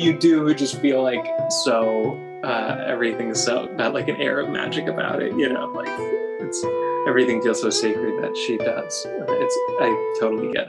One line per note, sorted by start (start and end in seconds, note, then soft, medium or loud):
0.05 0.67 D3 medium
0.05 2.46 C4 medium
0.50 0.72 G4 medium
0.72 1.33 D3 medium
0.72 1.16 F#4 medium
1.16 1.81 E4 medium
1.38 1.99 D3 medium
1.82 2.67 F#4 medium
2.04 2.65 D3 medium
2.47 2.67 C4 medium
2.69 3.30 D3 medium
2.69 5.30 C4 medium
3.12 3.34 G4 medium
3.34 3.96 D3 medium
3.34 3.78 F#4 medium
3.78 4.43 E4 medium
4.00 4.62 D3 medium
4.44 5.30 F#4 medium
4.66 5.08 E3 medium
5.08 5.32 F#3 medium
5.31 5.93 G2 medium
5.31 7.95 B3 soft
5.74 5.86 E4 soft
5.86 5.98 G4 soft
5.97 6.59 G2 medium
5.97 6.63 A4 medium
6.40 7.06 F4 soft
6.63 7.25 G2 medium
6.63 7.69 B4 medium
7.07 7.98 F4 soft
7.29 7.91 G2 medium
7.69 9.03 A4 medium
7.94 8.57 G2 medium
7.94 10.36 B3 soft
8.60 9.23 G2 medium
8.60 9.27 D5 loud
9.04 9.27 G4 soft
9.28 9.89 G2 medium
9.28 9.67 B4 loud
9.68 9.90 B4 medium
9.90 10.53 G2 medium
9.90 10.53 A4 medium
10.37 10.53 B3 soft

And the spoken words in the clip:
you do just feel like so uh everything's so got like an air of magic about it you know like it's everything feels so sacred that she does and it's i totally get